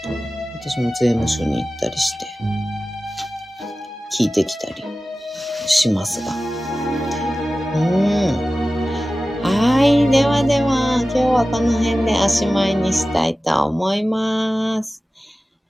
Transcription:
Already playing: violin section E5
0.07 double bass section C#2, cello section C#2, viola section A#3 E4, violin section G#4 C#5
0.63 violin section F#5
1.19 double bass section D#2, cello section D#2, viola section A#3 D#4, violin section D#4 C#5 G5
2.40 double bass section G#1, cello section G#2, violin section G5
3.61 viola section G#3 D#4, violin section D#4 B4 G#5
4.22 violin section E5
4.83 viola section G#3 D#4, violin section D#4 B4 D#5
6.09 double bass section D#2, cello section D#2, viola section A#3 F4, violin section D#4 A#4 G#5
6.68 viola section C#4
7.23 viola section B3 D#4
7.76 viola section A#3, violin section F#5
8.32 viola section D#4, violin section F#4 A#4
8.87 violin section G#4
9.40 double bass section A#1, cello section A#2, viola section A#3 D4, violin section A#4 F5
9.96 viola section G#3
10.50 viola section A#3 D4, violin section A#4 F5
11.04 violin section D#5
11.60 double bass section D2, cello section D2, violin section F4 D5
12.69 cello section D#2, double bass section D#2, viola section D#4, violin section F#4 A#4 F#5

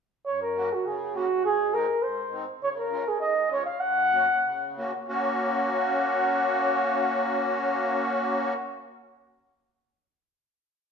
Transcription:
0.25 accordion F#2, flugelhorn C#5
0.42 flugelhorn A#4
0.55 accordion A#3 C#4 F#4
0.73 flugelhorn F#4
0.84 accordion C#3, flugelhorn G#4
1.14 accordion A#3 C#4 F#4, flugelhorn F#4
1.43 accordion G#2, flugelhorn G#4
1.73 accordion G#3 C4 D#4, flugelhorn A#4
2.02 accordion G#2, flugelhorn C5
2.32 accordion G#3 C4 D#4
2.61 accordion C#3, flugelhorn C#5
2.78 flugelhorn A#4
2.91 accordion G#3 C#4 F4
3.08 flugelhorn G#4
3.20 accordion G#2, flugelhorn D#5
3.49 accordion G#3 C#4 F4, flugelhorn C#5
3.65 flugelhorn F5
3.80 accordion F#2, flugelhorn F#5
4.12 accordion A#3 C#4 F#4
4.44 accordion C#3
4.77 accordion A#3 C#4 F#4
5.08 accordion A#3 C#4 F#4, flugelhorn F#5

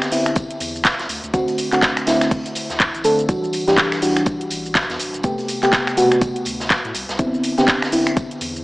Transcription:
0.01 finger snap, snare, shaker
0.11 fm electric piano D3 B3 C4 E4, open hi-hat, shaker
0.26 finger snap, closed hi-hat, shaker
0.36 kick, closed hi-hat, tambourine, shaker
0.51 closed hi-hat
0.60 sub bass E2, open hi-hat, tambourine, shaker
0.76 shaker
0.85 sub bass G1, kick, snare, clap, closed hi-hat, tambourine, shaker
0.99 sub bass G1, snare, closed hi-hat
1.09 sub bass D2, open hi-hat, tambourine, shaker
1.24 sub bass D2, closed hi-hat, shaker
1.34 sub bass D2, fm electric piano D3 A3 C4 F#4, kick, closed hi-hat, tambourine, shaker
1.48 closed hi-hat, shaker
1.58 open hi-hat, tambourine, shaker
1.72 fm electric piano D3 A3 C4 F#4, clap, closed hi-hat, shaker
1.82 kick, snare, clap, closed hi-hat, tambourine, shaker
1.97 finger snap, closed hi-hat, shaker
2.07 fm electric piano D3 A3 C4 E4, snare, open hi-hat, tambourine, shaker
2.21 finger snap, snare, closed hi-hat, shaker
2.31 kick, closed hi-hat, open hi-hat, shaker
2.46 closed hi-hat, shaker
2.55 open hi-hat, tambourine, shaker
2.70 sub bass D2, snare, closed hi-hat, shaker
2.80 kick, clap, closed hi-hat, tambourine, shaker
2.95 sub bass A1, closed hi-hat, shaker
3.04 fm electric piano D3 A3 C4 A4, open hi-hat, tambourine, shaker
3.19 closed hi-hat, shaker
3.29 sub bass E1, fm electric piano E3 G3 D4 F#4, kick, closed hi-hat, tambourine, shaker
3.44 shaker
3.53 open hi-hat, tambourine, shaker
3.68 fm electric piano E3 G3 D4 G4, snare, closed hi-hat, shaker
3.77 kick, snare, clap, closed hi-hat, tambourine, shaker
3.92 finger snap, snare, shaker
4.02 fm electric piano E3 G3 D4 F#4, open hi-hat, shaker
4.16 finger snap, closed hi-hat, shaker
4.26 kick, closed hi-hat, tambourine, shaker
4.41 closed hi-hat
4.50 sub bass A1, open hi-hat, tambourine, shaker
4.66 shaker
4.75 sub bass B1, kick, snare, clap, closed hi-hat, tambourine, shaker
4.90 sub bass E2, snare, closed hi-hat
5.00 sub bass D1, open hi-hat, tambourine, shaker
5.14 sub bass E1, closed hi-hat, shaker
5.23 sub bass A1, fm electric piano C3 A3 B3 G4, kick, closed hi-hat, tambourine, shaker
5.38 closed hi-hat, shaker
5.48 open hi-hat, tambourine, shaker
5.63 fm electric piano C3 A3 B3 G4, clap, closed hi-hat, shaker
5.73 kick, snare, clap, closed hi-hat, tambourine, shaker
5.87 finger snap, closed hi-hat, shaker
5.97 fm electric piano C3 A3 B3 F#4, open hi-hat, tambourine, shaker
6.12 finger snap, closed hi-hat, shaker
6.21 kick, closed hi-hat, tambourine, shaker
6.36 closed hi-hat
6.45 sub bass D2, open hi-hat, tambourine, shaker
6.60 snare, shaker
6.70 sub bass E1, kick, snare, clap, closed hi-hat, tambourine, shaker
6.85 sub bass A2, closed hi-hat
6.95 sub bass C2, open hi-hat, tambourine, shaker
7.09 sub bass C2, snare, closed hi-hat, shaker
7.19 sub bass C2, fm electric piano D3 B3 C4 E4, kick, closed hi-hat, tambourine, shaker
7.34 shaker
7.44 open hi-hat, tambourine, shaker
7.58 fm electric piano D3 B3 C4 G4, snare, closed hi-hat, shaker
7.68 kick, snare, clap, closed hi-hat, tambourine, shaker
7.82 finger snap, snare, shaker
7.92 fm electric piano D3 B3 C4 E4, open hi-hat, shaker
8.07 finger snap, closed hi-hat, shaker
8.17 kick, closed hi-hat, tambourine, shaker
8.31 closed hi-hat
8.41 sub bass E2, open hi-hat, tambourine, shaker
8.56 shaker

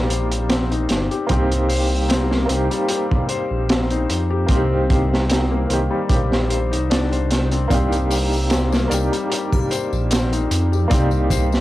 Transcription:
Already playing: detuned saw bass A#1, felt piano G3 A#3 C4 G4 C5, upright piano A#3 D#4 G4 D5
0.09 felt piano C5, closed hi-hat
0.32 closed hi-hat
0.49 felt piano C4, snare, closed hi-hat
0.71 felt piano D#4, closed hi-hat
0.89 detuned saw bass G1, snare, closed hi-hat
1.11 felt piano G4, closed hi-hat
1.27 detuned saw bass C2, upright piano A#3 C4, felt piano C4, kick, closed hi-hat
1.31 upright piano D#4 G4
1.52 closed hi-hat
1.69 felt piano C5, open hi-hat
2.09 felt piano C4, snare, closed hi-hat
2.31 felt piano A#3, snare
2.46 detuned saw bass C2, upright piano A#3 C4, closed hi-hat
2.50 upright piano D#4 G4
2.71 felt piano G3, closed hi-hat
2.88 felt piano G4, closed hi-hat
3.11 kick
3.29 felt piano C5, closed hi-hat
3.51 detuned saw bass A#1
3.69 felt piano C4, snare, closed hi-hat
3.90 felt piano D#4, closed hi-hat
4.10 detuned saw bass F2, closed hi-hat
4.30 felt piano G4
4.46 detuned saw bass C2, upright piano A#3 C4, felt piano C4, kick, closed hi-hat
4.51 upright piano D#4 G4
4.90 felt piano C5, kick, closed hi-hat
5.14 snare
5.29 felt piano C4, snare, closed hi-hat
5.51 felt piano A#3
5.67 detuned saw bass C2, upright piano A#3 C4, closed hi-hat
5.71 upright piano D#3 G4
5.91 felt piano G3
6.09 detuned saw bass A#1, felt piano G4, kick, closed hi-hat
6.32 snare
6.49 felt piano C5, closed hi-hat
6.71 detuned saw bass C2, felt piano D#4, closed hi-hat
6.90 felt piano D4, snare, closed hi-hat
7.12 felt piano C5, closed hi-hat
7.31 snare, closed hi-hat
7.51 felt piano C4, closed hi-hat
7.68 detuned saw bass C2, upright piano A#3 D4, felt piano C4, kick, closed hi-hat, tambourine
7.72 upright piano D#4 G4
7.92 closed hi-hat, tambourine
8.10 felt piano C5, open hi-hat, tambourine
8.33 tambourine
8.50 felt piano C4, snare, closed hi-hat, tambourine
8.72 felt piano A#3, snare, tambourine
8.88 detuned saw bass C2, upright piano A#3 D5, closed hi-hat, tambourine
8.92 upright piano D#4 G4
9.12 felt piano G3, closed hi-hat, tambourine
9.30 felt piano G4, closed hi-hat, tambourine
9.52 kick, triangle
9.70 felt piano C5, closed hi-hat, tambourine
9.93 detuned saw bass A#1, tambourine
10.10 felt piano C4, snare, closed hi-hat, tambourine
10.32 felt piano D#4, closed hi-hat, tambourine
10.51 detuned saw bass F2, closed hi-hat, tambourine
10.72 felt piano G4, tambourine
10.88 detuned saw bass C2, upright piano A#3 D5, felt piano C4, kick, closed hi-hat, tambourine
10.92 upright piano D#4 G4
11.11 tambourine
11.30 felt piano C5, kick, closed hi-hat, tambourine
11.52 snare, tambourine

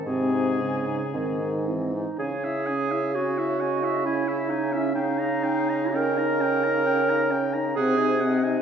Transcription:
0.06 bassoon G#2, french horn C3, clarinet C4, oboe G#4, flute G#5
0.34 clarinet D#4
0.61 french horn C#3, clarinet C4
0.88 clarinet D#4
1.14 bassoon G#2, french horn D#3, clarinet C4
1.41 clarinet D#4
1.67 french horn E3, clarinet C4
1.94 clarinet D#4
2.19 bassoon C#3, french horn C#4, clarinet G#4, oboe G#5
2.44 french horn E4, oboe E5
2.67 french horn C#4, oboe G#5
2.92 french horn E4, oboe E5
3.14 french horn C#4, clarinet F#4, flute C#5, oboe G#5
3.38 french horn E4, oboe E5
3.60 french horn C#4, flute D#5, oboe G#5
3.83 french horn E4, oboe E5
4.05 french horn C#4, clarinet E4, flute E5, oboe G#5
4.28 french horn E4, oboe E5
4.50 french horn C#4, clarinet D#4, oboe G#5
4.72 clarinet C#4, french horn E4, oboe E5
4.95 french horn C#4, clarinet D#4, flute F5, oboe G5
5.18 french horn D#4, oboe A#5
5.43 french horn C#4, oboe G5
5.69 french horn D#4, oboe A#5
5.93 french horn C#4, clarinet A#4, flute D#5, oboe G5
6.18 french horn D#4, oboe A#5
6.41 french horn C#4, oboe G5
6.64 french horn D#4, oboe A#5
6.86 french horn C#4, flute C#5, oboe G5
7.09 french horn D#4, oboe A#5
7.31 french horn C#4, flute A#4, oboe G5
7.54 french horn D#4, oboe A#5
7.76 bassoon C3, french horn C4, clarinet G#4, flute C5, oboe F#5
7.98 french horn D#4, oboe G#5
8.21 french horn C4, flute D#5, oboe F#5
8.44 french horn D#4, oboe G#5

